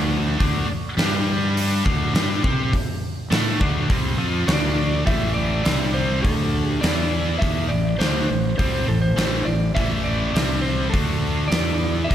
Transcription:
Already playing: D2 D3 A3 D4
0.39 D2 D3 A3 D4, kick, open hi-hat
0.69 muted distorted electric guitar stroke, muted fingered electric bass stroke
0.97 G2 G3 D4 G4, snare, open hi-hat
1.57 open hi-hat
1.85 D2 D3 A3 D4, kick
2.14 G2 G3 D4 G4, snare, open hi-hat
2.43 C3 C4 G4 C5, kick
2.73 muted fingered electric bass stroke, muted distorted electric guitar stroke, kick, open hi-hat
3.31 A2 A3 E4 A4, snare, open hi-hat
3.60 D2 D3 A3 D4, kick
3.89 C2 C3 G3 C4, kick, open hi-hat
4.18 F2 F3 C4 F4
4.47 D2 D3 A3 D4 D5, snare, open hi-hat
5.05 A1 A2 E3 A3 E5, kick, open hi-hat
5.34 D5
5.64 C2 C3 G3 C4, snare, open hi-hat
5.94 C5
6.22 D2 D3 A3 D4 A4, kick, open hi-hat
6.69 G4
6.81 E2 E3 B3 E4 D5, snare, open hi-hat
7.39 D#2 D#3 A#3 D#4 E5, kick, open hi-hat
7.69 A1 A2 E3 D5
7.99 D2 D3 A3 D4 C5, snare, open hi-hat
8.28 A1 A2 E3
8.58 C2 C3 G3 C4 C5, kick, open hi-hat
8.87 A1 A2 E3 A4
9.02 C5
9.17 A1 A2 E3 A3, snare, open hi-hat
9.45 A1 A2 E3 D5
9.75 A1 A2 E3 A3 E5, kick, open hi-hat
10.04 D5
10.34 C2 C3 G3 C4, snare, open hi-hat
10.62 C5
10.90 D3 A3 A4
10.94 D2 D4, kick, open hi-hat
11.48 E3 B3 E4 D5, open hi-hat
11.52 E2, snare
12.04 E5
12.08 D#2 D#3 A#3 D#4, kick, open hi-hat

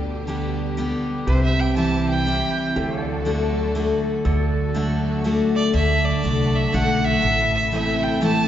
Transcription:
Already playing: D2 B2 D3 G3 D4 G4 B4 D5
0.27 D3 G3 B3 G4
0.77 D3 G3 B3 G4
1.27 C2 C3 E3 G3 E4 G4 B4 C5 E5
1.43 E5
1.48 C5
1.60 G5
1.76 E3 G3 C4 E4 A5
2.09 G5
2.26 E3 G3 C4 E4
2.76 D2 D3 F#3 A3 F#4 G4 A4 C5 E5
3.01 A4 D5 F#5
3.25 D3 A3 D4 F#4
3.75 D3 A3 D4 F#4
4.25 D2 D3 F#3 A3 F#4 A4 D5 F#5
4.75 D3 A3 D4 F#4
5.24 D3 A3 D4 F#4
5.55 D5
5.74 D2 D3 F#3 A3 F#4 A4 E5
6.04 D5
6.23 C2 D3 A3 D4 F#4
6.55 E5
6.72 B1 D3 A3 D4 F#4 F#5
7.05 E5
7.22 A1 A2 C3 E3 E4 A4
7.54 E5
7.72 E3 A3 C4 E4 E5
8.03 G5
8.21 E3 A3 C4 E4 A5

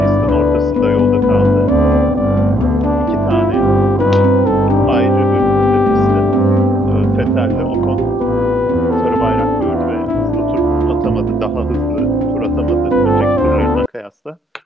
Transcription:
Already playing: G1 D5
0.05 D4
0.29 D2 D4 B4
0.75 G1 B3 B4
0.99 B3
1.22 G1 A3 B4
1.45 D4
1.68 D2 C4 D5
1.92 B3
2.14 G1 D5
2.37 A3
2.61 D2 B3
2.84 D4
3.07 G1 E4
3.31 E4 F4
3.52 G1 C4 G4
3.99 G2 D#4 B4
4.24 C4
4.46 G1 D#4 A4
4.69 D4 G4
4.93 G2 C4
5.39 G1 B3
5.63 B3
5.86 G1 A3
6.09 D4
6.33 G2 C4
6.57 B3
6.80 G1
7.04 A3
7.26 G2 C4
7.50 F1 D#4
7.74 G1 F4
7.98 A1 G4
8.21 A1 B3 B4
8.69 E2 C4
8.91 B3 A4
9.16 A1 C4
9.39 D4
9.61 E2 E4 G4
9.76 F4
9.93 E4
10.07 A1 D4 E4
10.30 D4 E4
10.57 D2 F4
10.81 F4
11.04 A1 A3
11.27 C4
11.51 D2
11.74 D4
11.98 A1 C4
12.21 D4
12.44 D2 D4
12.68 F4
12.91 G1 C4 B4
13.05 A4
13.22 D5
13.37 D2 D4 C5
13.59 B3 A4
13.75 B4

